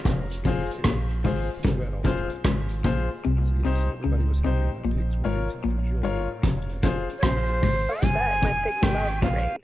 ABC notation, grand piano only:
X:1
M:4/4
L:1/8
Q:"Swing 16ths" 1/4=75
K:Fm
V:1 name="Grand piano"
z [FAc] z [FAc] z [FAc] z [FAc] | z [EGc] z [EGc] z [FBd] z [FBd] | z [FAc] z6 |]